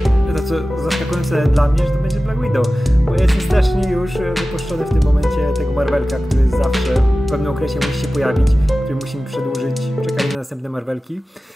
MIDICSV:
0, 0, Header, 1, 5, 480
1, 0, Start_track
1, 0, Tempo, 431655
1, 59, Time_signature, 4, 2, 24, 8
1, 11510, End_track
2, 0, Start_track
2, 0, Title_t, "Grand piano"
2, 0, Program_c, 0, 0
2, 56, Note_on_c, 0, 67, 105
2, 734, Note_off_c, 0, 67, 0
2, 782, Note_on_c, 0, 71, 82
2, 1457, Note_off_c, 0, 71, 0
2, 1499, Note_on_c, 0, 69, 97
2, 1680, Note_off_c, 0, 69, 0
2, 1986, Note_on_c, 0, 72, 109
2, 2660, Note_off_c, 0, 72, 0
2, 2700, Note_on_c, 0, 71, 81
2, 3377, Note_off_c, 0, 71, 0
2, 3418, Note_on_c, 0, 69, 86
2, 3869, Note_off_c, 0, 69, 0
2, 3893, Note_on_c, 0, 66, 114
2, 4573, Note_off_c, 0, 66, 0
2, 4618, Note_on_c, 0, 69, 95
2, 5296, Note_off_c, 0, 69, 0
2, 5340, Note_on_c, 0, 67, 85
2, 5521, Note_off_c, 0, 67, 0
2, 5822, Note_on_c, 0, 71, 109
2, 6497, Note_off_c, 0, 71, 0
2, 6534, Note_on_c, 0, 69, 78
2, 7213, Note_off_c, 0, 69, 0
2, 7257, Note_on_c, 0, 71, 94
2, 7439, Note_off_c, 0, 71, 0
2, 7502, Note_on_c, 0, 69, 86
2, 7682, Note_off_c, 0, 69, 0
2, 7737, Note_on_c, 0, 67, 107
2, 8414, Note_off_c, 0, 67, 0
2, 8462, Note_on_c, 0, 71, 78
2, 9138, Note_off_c, 0, 71, 0
2, 9179, Note_on_c, 0, 69, 101
2, 9360, Note_off_c, 0, 69, 0
2, 9665, Note_on_c, 0, 72, 110
2, 10339, Note_off_c, 0, 72, 0
2, 10378, Note_on_c, 0, 71, 82
2, 11055, Note_off_c, 0, 71, 0
2, 11096, Note_on_c, 0, 69, 86
2, 11510, Note_off_c, 0, 69, 0
2, 11510, End_track
3, 0, Start_track
3, 0, Title_t, "Ambient pad"
3, 0, Program_c, 1, 92
3, 58, Note_on_c, 1, 55, 78
3, 59, Note_on_c, 1, 48, 82
3, 60, Note_on_c, 1, 64, 92
3, 1959, Note_off_c, 1, 55, 0
3, 1960, Note_off_c, 1, 64, 0
3, 1980, Note_on_c, 1, 57, 77
3, 1980, Note_on_c, 1, 64, 92
3, 3861, Note_off_c, 1, 48, 0
3, 3880, Note_off_c, 1, 57, 0
3, 3880, Note_off_c, 1, 64, 0
3, 3900, Note_on_c, 1, 55, 78
3, 3901, Note_on_c, 1, 52, 80
3, 3901, Note_on_c, 1, 66, 96
3, 5800, Note_off_c, 1, 55, 0
3, 5801, Note_off_c, 1, 52, 0
3, 5819, Note_on_c, 1, 51, 85
3, 5819, Note_on_c, 1, 59, 77
3, 7701, Note_off_c, 1, 66, 0
3, 7720, Note_off_c, 1, 51, 0
3, 7720, Note_off_c, 1, 59, 0
3, 7739, Note_on_c, 1, 64, 95
3, 7740, Note_on_c, 1, 48, 86
3, 7740, Note_on_c, 1, 55, 78
3, 9640, Note_off_c, 1, 48, 0
3, 9640, Note_off_c, 1, 55, 0
3, 9640, Note_off_c, 1, 64, 0
3, 9660, Note_on_c, 1, 48, 83
3, 9660, Note_on_c, 1, 57, 79
3, 9661, Note_on_c, 1, 64, 94
3, 11510, Note_off_c, 1, 48, 0
3, 11510, Note_off_c, 1, 57, 0
3, 11510, Note_off_c, 1, 64, 0
3, 11510, End_track
4, 0, Start_track
4, 0, Title_t, "808-style bass"
4, 0, Program_c, 2, 38
4, 59, Note_on_c, 2, 36, 112
4, 1454, Note_off_c, 2, 36, 0
4, 1619, Note_on_c, 2, 36, 104
4, 1734, Note_off_c, 2, 36, 0
4, 1740, Note_on_c, 2, 31, 111
4, 2699, Note_on_c, 2, 45, 104
4, 2716, Note_off_c, 2, 31, 0
4, 3155, Note_off_c, 2, 45, 0
4, 3179, Note_on_c, 2, 33, 106
4, 3409, Note_off_c, 2, 33, 0
4, 3420, Note_on_c, 2, 45, 108
4, 3535, Note_off_c, 2, 45, 0
4, 3540, Note_on_c, 2, 33, 107
4, 3885, Note_off_c, 2, 33, 0
4, 3900, Note_on_c, 2, 28, 112
4, 5295, Note_off_c, 2, 28, 0
4, 5460, Note_on_c, 2, 35, 102
4, 5575, Note_off_c, 2, 35, 0
4, 5580, Note_on_c, 2, 35, 106
4, 6975, Note_off_c, 2, 35, 0
4, 7018, Note_on_c, 2, 35, 106
4, 7249, Note_off_c, 2, 35, 0
4, 7260, Note_on_c, 2, 35, 108
4, 7720, Note_off_c, 2, 35, 0
4, 7739, Note_on_c, 2, 36, 111
4, 9135, Note_off_c, 2, 36, 0
4, 9299, Note_on_c, 2, 36, 104
4, 9414, Note_off_c, 2, 36, 0
4, 9419, Note_on_c, 2, 31, 109
4, 9659, Note_off_c, 2, 31, 0
4, 11510, End_track
5, 0, Start_track
5, 0, Title_t, "Drums"
5, 58, Note_on_c, 9, 42, 73
5, 59, Note_on_c, 9, 36, 117
5, 169, Note_off_c, 9, 42, 0
5, 170, Note_off_c, 9, 36, 0
5, 419, Note_on_c, 9, 42, 77
5, 530, Note_off_c, 9, 42, 0
5, 1016, Note_on_c, 9, 38, 127
5, 1017, Note_on_c, 9, 42, 86
5, 1024, Note_on_c, 9, 39, 107
5, 1128, Note_off_c, 9, 38, 0
5, 1129, Note_off_c, 9, 42, 0
5, 1135, Note_off_c, 9, 39, 0
5, 1257, Note_on_c, 9, 42, 92
5, 1369, Note_off_c, 9, 42, 0
5, 1377, Note_on_c, 9, 42, 68
5, 1488, Note_off_c, 9, 42, 0
5, 1619, Note_on_c, 9, 36, 97
5, 1730, Note_off_c, 9, 36, 0
5, 1738, Note_on_c, 9, 42, 78
5, 1739, Note_on_c, 9, 36, 97
5, 1849, Note_off_c, 9, 42, 0
5, 1850, Note_off_c, 9, 36, 0
5, 1979, Note_on_c, 9, 42, 73
5, 2090, Note_off_c, 9, 42, 0
5, 2339, Note_on_c, 9, 42, 79
5, 2451, Note_off_c, 9, 42, 0
5, 2939, Note_on_c, 9, 42, 85
5, 3051, Note_off_c, 9, 42, 0
5, 3178, Note_on_c, 9, 36, 94
5, 3180, Note_on_c, 9, 42, 90
5, 3290, Note_off_c, 9, 36, 0
5, 3291, Note_off_c, 9, 42, 0
5, 3540, Note_on_c, 9, 36, 97
5, 3540, Note_on_c, 9, 42, 68
5, 3651, Note_off_c, 9, 36, 0
5, 3651, Note_off_c, 9, 42, 0
5, 3660, Note_on_c, 9, 38, 123
5, 3668, Note_on_c, 9, 39, 100
5, 3771, Note_off_c, 9, 38, 0
5, 3779, Note_off_c, 9, 39, 0
5, 3780, Note_on_c, 9, 42, 70
5, 3781, Note_on_c, 9, 38, 66
5, 3891, Note_off_c, 9, 42, 0
5, 3892, Note_off_c, 9, 38, 0
5, 3900, Note_on_c, 9, 36, 122
5, 3900, Note_on_c, 9, 42, 72
5, 4011, Note_off_c, 9, 36, 0
5, 4011, Note_off_c, 9, 42, 0
5, 4261, Note_on_c, 9, 42, 78
5, 4372, Note_off_c, 9, 42, 0
5, 4858, Note_on_c, 9, 38, 127
5, 4859, Note_on_c, 9, 42, 86
5, 4866, Note_on_c, 9, 39, 108
5, 4970, Note_off_c, 9, 38, 0
5, 4971, Note_off_c, 9, 42, 0
5, 4977, Note_off_c, 9, 39, 0
5, 5100, Note_on_c, 9, 42, 95
5, 5211, Note_off_c, 9, 42, 0
5, 5220, Note_on_c, 9, 42, 68
5, 5331, Note_off_c, 9, 42, 0
5, 5460, Note_on_c, 9, 36, 99
5, 5571, Note_off_c, 9, 36, 0
5, 5579, Note_on_c, 9, 42, 77
5, 5580, Note_on_c, 9, 36, 97
5, 5690, Note_off_c, 9, 42, 0
5, 5691, Note_off_c, 9, 36, 0
5, 5818, Note_on_c, 9, 42, 71
5, 5930, Note_off_c, 9, 42, 0
5, 6179, Note_on_c, 9, 42, 78
5, 6290, Note_off_c, 9, 42, 0
5, 6539, Note_on_c, 9, 37, 104
5, 6651, Note_off_c, 9, 37, 0
5, 6780, Note_on_c, 9, 42, 84
5, 6892, Note_off_c, 9, 42, 0
5, 7018, Note_on_c, 9, 36, 99
5, 7020, Note_on_c, 9, 42, 95
5, 7129, Note_off_c, 9, 36, 0
5, 7131, Note_off_c, 9, 42, 0
5, 7380, Note_on_c, 9, 42, 68
5, 7491, Note_off_c, 9, 42, 0
5, 7498, Note_on_c, 9, 38, 124
5, 7506, Note_on_c, 9, 39, 99
5, 7610, Note_off_c, 9, 38, 0
5, 7617, Note_off_c, 9, 39, 0
5, 7619, Note_on_c, 9, 38, 64
5, 7619, Note_on_c, 9, 42, 74
5, 7730, Note_off_c, 9, 42, 0
5, 7731, Note_off_c, 9, 38, 0
5, 7739, Note_on_c, 9, 36, 121
5, 7740, Note_on_c, 9, 42, 72
5, 7850, Note_off_c, 9, 36, 0
5, 7851, Note_off_c, 9, 42, 0
5, 8099, Note_on_c, 9, 42, 80
5, 8210, Note_off_c, 9, 42, 0
5, 8698, Note_on_c, 9, 38, 127
5, 8699, Note_on_c, 9, 42, 86
5, 8705, Note_on_c, 9, 39, 109
5, 8809, Note_off_c, 9, 38, 0
5, 8810, Note_off_c, 9, 42, 0
5, 8816, Note_off_c, 9, 39, 0
5, 8938, Note_on_c, 9, 42, 94
5, 9049, Note_off_c, 9, 42, 0
5, 9059, Note_on_c, 9, 42, 70
5, 9170, Note_off_c, 9, 42, 0
5, 9299, Note_on_c, 9, 36, 96
5, 9411, Note_off_c, 9, 36, 0
5, 9419, Note_on_c, 9, 36, 97
5, 9419, Note_on_c, 9, 42, 80
5, 9530, Note_off_c, 9, 42, 0
5, 9531, Note_off_c, 9, 36, 0
5, 9659, Note_on_c, 9, 42, 71
5, 9770, Note_off_c, 9, 42, 0
5, 10019, Note_on_c, 9, 42, 79
5, 10131, Note_off_c, 9, 42, 0
5, 10619, Note_on_c, 9, 42, 88
5, 10730, Note_off_c, 9, 42, 0
5, 10858, Note_on_c, 9, 42, 93
5, 10970, Note_off_c, 9, 42, 0
5, 11219, Note_on_c, 9, 42, 70
5, 11330, Note_off_c, 9, 42, 0
5, 11337, Note_on_c, 9, 38, 123
5, 11345, Note_on_c, 9, 39, 97
5, 11448, Note_off_c, 9, 38, 0
5, 11456, Note_off_c, 9, 39, 0
5, 11459, Note_on_c, 9, 42, 76
5, 11460, Note_on_c, 9, 38, 65
5, 11510, Note_off_c, 9, 38, 0
5, 11510, Note_off_c, 9, 42, 0
5, 11510, End_track
0, 0, End_of_file